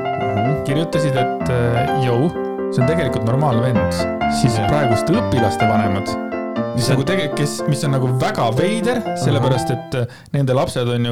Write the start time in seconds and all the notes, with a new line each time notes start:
0.00 C3
0.05 F5
0.13 E5
0.21 G3 C4 G4 F5
0.29 E5
0.37 F5
0.45 G3 C4 G4 E5
0.69 G3 C4 G4 D5
0.93 G3 C4 G4 C5
1.17 G3 C4 G4 F5
1.40 E2 E5
1.65 G3 C4 G4
1.76 F5
1.87 G3 C4 G4 G5
2.11 G3 C4 G4
2.35 G3 C4 G4
2.58 G3 C4 G4
2.81 E2 E5
3.06 A#3 C4 G4
3.30 A#3 C4 G4
3.52 A#3 C4 G4 D5
3.75 F2 C5
3.99 A3 C4 F4 E5
4.21 D2 F5
4.44 A3 D4 F4
4.55 G5
4.63 F5
4.68 A3 D4 F4
4.74 E5
4.83 F5
4.91 A3 D4 F4 E5
5.14 G2 D5
5.37 A#3 D4 G4 G5
5.60 A2 F5
5.83 A3 C4 F4
6.07 A3 C4 F4
6.32 A3 C4 F4 E5
6.56 A#2 D5
6.82 G3 D4 F4
7.07 C3 D5
7.32 A3 F4
7.59 A3 F4 C5
7.84 A3 F4
8.08 C3
8.33 G3 E4 G4
8.57 F3 A4 C5
8.82 F4
8.92 E5
9.06 F3 C5 F5
9.30 F4 G5
9.42 A5
9.55 E3 E5 G5
9.78 E4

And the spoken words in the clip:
mm -hmm. kirjutasid, et äh, jõu, see on tegelikult normaalne vend, siis yeah. praeguste õpilaste vanemad mis nagu tege-, kes, mis on nagu väga veider, sellepärast et äh, nende lapsed on